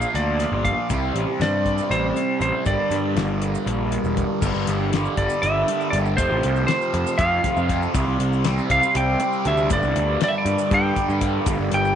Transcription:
Already playing: A#2 F3 A#3 D4 F4 C5 F5
0.02 maracas
0.14 D2 D5, snare, closed hi-hat
0.39 snare, closed hi-hat, maracas
0.52 G1
0.64 F5, kick, closed hi-hat, maracas
0.89 C2 C3 G3 C4 E4, kick, closed hi-hat, maracas
1.14 A1, closed hi-hat, maracas
1.40 G2 D5, snare, closed hi-hat, maracas
1.66 kick, closed hi-hat
1.78 maracas
1.90 A1 C5, closed hi-hat
2.16 closed hi-hat, maracas
2.40 A1 C5, closed hi-hat, maracas
2.65 G1 G2 D3 G3 A#3 D4 A#4 D5, kick, closed hi-hat, maracas
2.90 G2, snare, closed hi-hat, maracas
3.16 G1, snare, closed hi-hat
3.42 closed hi-hat
3.55 maracas
3.66 A#1, closed hi-hat
3.92 closed hi-hat
4.04 E1, maracas
4.17 kick, closed hi-hat, maracas
4.41 G1 G2 D3 G3 A#3 D4 A4, kick, crash, maracas
4.55 G1
4.67 G1, snare, closed hi-hat, maracas
4.92 G2 D3 G3, snare, closed hi-hat
5.05 maracas
5.17 G1 D5, kick, closed hi-hat
5.29 maracas
5.42 G1 E5, closed hi-hat
5.67 D3 G3, closed hi-hat
5.80 maracas
5.90 G1 G2 D3 G3 D5, closed hi-hat
6.06 maracas
6.17 F1 F2 C3 F3 A3 C4 F4 C5, kick, closed hi-hat, maracas
6.31 A1
6.43 C2, closed hi-hat, maracas
6.56 maracas
6.67 F2 C3 F3 C5, snare, closed hi-hat
6.82 maracas
6.94 F2, closed hi-hat
7.07 maracas
7.18 F2 F5, kick, closed hi-hat
7.43 C3 F3, kick, snare, closed hi-hat
7.57 F2, maracas
7.69 F2 C3 F3, kick, snare, closed hi-hat
7.82 maracas
7.94 C2 C3 G3 C4 E4, kick, closed hi-hat, maracas
8.07 C2
8.19 C2, closed hi-hat, maracas
8.33 maracas
8.44 C3 G3 C4, snare, closed hi-hat
8.58 maracas
8.70 C2 F5, kick, closed hi-hat
8.83 maracas
8.95 C2 G5, closed hi-hat
9.20 G3 C4, closed hi-hat
9.33 maracas
9.45 D2 C3 G3 C4 E5, closed hi-hat
9.57 maracas
9.70 G1 G2 D3 G3 A#3 A4 D5, kick, closed hi-hat, maracas
9.82 C2, maracas
9.96 D2, closed hi-hat
10.20 G2 D3 G3 D5, snare, closed hi-hat
10.28 E5
10.38 D5
10.45 G2, closed hi-hat
10.58 maracas
10.71 G2 G5, kick, closed hi-hat
10.95 D3 G3, kick, closed hi-hat, maracas
11.09 G2, maracas
11.21 G2 D3 G3, kick, closed hi-hat, maracas
11.46 G1 G2 D3 G3, kick, closed hi-hat, maracas
11.59 G1
11.72 G1 G5, closed hi-hat, maracas
11.85 maracas

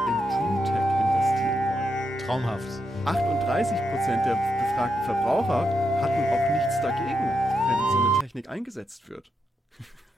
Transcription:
Already playing: C2 G2 C3
0.07 A#5
0.19 G#5
0.30 G5
0.41 G2 G#5
0.57 G5
1.06 C3
1.69 C3
2.32 C2
2.94 G2
3.14 F5
3.54 C3
3.97 G5
4.17 C3
4.59 G5
4.71 G#5
4.79 C2
5.04 G#5
5.15 G5
5.40 G2 F5
6.01 C3
6.65 C3
6.90 G#5
7.11 G5
7.26 C2
7.51 A#5
7.66 A#5
7.80 C6
7.89 G2 C6

